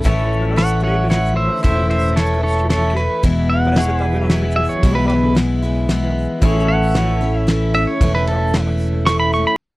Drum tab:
RD |x-x-x-|xxx-x-|x-x-x-|xxx-x-|
SD |--o-o-|--o-o-|--o-o-|--o-o-|
BD |o-----|o-----|o-----|o-----|

RD |x-x-x-|xxx-x-|
SD |--o-o-|--o-o-|
BD |o-----|o-----|